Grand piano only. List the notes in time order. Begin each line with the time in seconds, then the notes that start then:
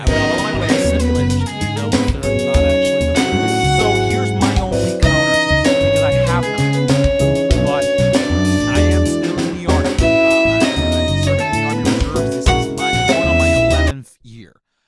0.05 F#3 B3 C#4 A#4
0.67 F#3 B3 C#4 B4
2.23 F#3 B3 C#4 G#4
2.54 F#3 C#4 D#4 A4
3.16 F#3 C#4 D#4 A4
3.77 F#3 C4 E4 G#4
4.40 G#5
4.57 F#5
4.70 F#3 C4 E4 B4 D5
5.02 E3 C#4 D#4 B4
5.63 E3 C#4 D#4 B4
7.19 E3 C#4 D#4 G#4
7.49 D3 A3 F#4 B4
8.12 A3 D4 F#4 B4
8.75 G#3 D4 F#4 D5
9.67 G#3 D4 F#4 C#5
9.99 A3 C#4 F#4 B4
10.60 A3 C#4 F#4 C#5
12.14 A3 C#4 F#4 B4
12.45 G#3 C#4 E4 A#4
13.07 G#3 C#4 E4 C5
13.69 C#4 D#4 E4 G4